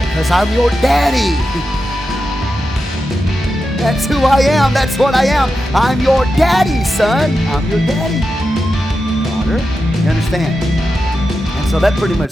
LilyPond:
<<
  \new Staff \with { instrumentName = "Lead electric guitar" } { \time 4/4 \key g \lydian \tempo 4 = 176 e''2 g''8 a''4. | b''2.~ b''8 r8 | r4. fis'8 a'8 cis''8 d''4 | r4 a'8 b'8 c''4 e''8 b'8 |
r2 a''8 g''4 g''8 | e''8 a'8 a'4 r8 e''4. | a''8 c'''4 d'''2 r8 | r2 r8 e''4. |
a''8 d'''4 d'''2 r8 | }
  \new Staff \with { instrumentName = "Distorted electric guitar" } { \clef bass \time 4/4 \key g \lydian <c g c' e'>4. <c g c' e'>4. <c g c' e'>4 | <g, d g b d'>4. <g, d g b d'>4. <g, d g b d'>4 | <d fis a>8 <d fis>8 <d fis>8 <d fis a>8 <d fis>8 <d fis>8 <d fis>8 <d fis>8 | <c g c'>8 <c g>8 <c g>8 <c g c'>8 <c g>8 <c g>8 <c g>8 <b, g b>8 |
<b, g b>8 <b, g>8 <b, g>8 <b, g b>8 <b, g>8 <b, g>8 <b, g>8 <b, g>8 | <a, e a>8 <a, e>8 <a, e>8 <a, e a>8 <a, e>8 <a, e>8 <a, e>8 <a, e>8 | <d a d'>8 <d a>8 <d a>8 <d a d'>8 <d a>8 <d a>8 <d a>8 <d a>8 | <c e g>8 <c e>8 <c e>8 <c e g>8 <c e>8 <c e>8 <c e>8 <b, g b>8 |
<b, g b>8 <b, g>8 <b, g>8 <b, g b>8 <b, g>8 <b, g>8 <b, g>8 <b, g>8 | }
  \new Staff \with { instrumentName = "Overdriven electric guitar" } { \clef bass \time 4/4 \key g \lydian <c g c'>4. <c g c'>4. <c g c'>4 | <g, d g>4. <g, d g>4. <g, d g>4 | <d a d'>8 <d a>8 <d a>8 <d a d'>8 <d a>8 <d a>8 <d a>8 <d a>8 | <c g c'>8 <c g>8 <c g>8 <c g c'>8 <c g>8 <c g>8 <c g>8 <g, d g>8 |
<g, d g>8 <g, d>8 <g, d>8 <g, d g>8 <g, d>8 <g, d>8 <g, d>8 <g, d>8 | <a, e a>8 <a, e>8 <a, e>8 <a, e a>8 <a, e>8 <a, e>8 <a, e>8 <a, e>8 | <d a d'>8 <d a>8 <d a>8 <d a d'>8 <d a>8 <d a>8 <d a>8 <d a>8 | <c g c'>8 <c g>8 <c g>8 <c g c'>8 <c g>8 <c g>8 <c g>8 <g, d g>8 |
<g, d g>8 <g, d>8 <g, d>8 <g, d g>8 <g, d>8 <g, d>8 <g, d>8 <g, d>8 | }
  \new Staff \with { instrumentName = "Sub bass" } { \clef bass \time 4/4 \key g \lydian c,4 c,8 c,8 c,8 c,8 c,8 c,8 | g,,8 g,,8 g,,8 g,,8 g,,8 g,,8 cis,4 | d,8 d,8 fis,4 d,4 d8 d8 | c,8 c,8 a,4 a,,4 a,,8 b,,8 |
b,,8 b,,8 d,4 b,,4 b,8 b,,8 | a,,8 a,,8 g,4 g,,4 a,,8 a,,8 | d,8 d,8 fis,4 d,4 d8 b,,8 | c,8 c,8 a,4 a,,4 c,8 b,,8 |
b,,8 b,,8 d,4 b,,4 b,8 gis,,8 | }
  \new DrumStaff \with { instrumentName = "Drums" } \drummode { \time 4/4 <hho bd>4 hho4 <hho sn>4 hho4 | <hho bd>4 <hho bd>4 sn4 toml8 tomfh8 | <cymc bd>8 cymc8 <cymc sn>8 <cymc bd>8 <cymc bd>8 cymc8 <cymc sn>8 <cymc bd>8 | <cymc bd>8 cymc8 <cymc sn>8 <cymc bd>8 <cymc bd>8 cymc8 <cymc sn>8 <cymc bd>8 |
<cymc bd>8 cymc8 <cymc sn>8 <cymc bd>8 <cymc bd>8 cymc8 <cymc sn>8 <cymc bd>8 | <cymc bd>8 cymc8 <cymc sn>8 <cymc bd>8 <cymc bd>8 cymc8 <cymc sn>8 sn8 | <cymc bd>8 cymc8 <cymc sn>8 <cymc bd>8 <cymc bd>8 cymc8 <cymc sn>8 <cymc bd>8 | <cymc bd>8 cymc8 <cymc sn>8 <cymc bd>8 <cymc bd>8 cymc8 <cymc sn>8 <cymc bd>8 |
<cymc bd>8 cymc8 <cymc sn>8 <cymc bd>8 <cymc bd>8 cymc8 <cymc sn>8 <cymc bd>8 | }
>>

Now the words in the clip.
Because I'm your daddy. That's who I am. That's what I am. I'm your daddy, son. I'm your daddy, daughter. You understand? And so that pretty much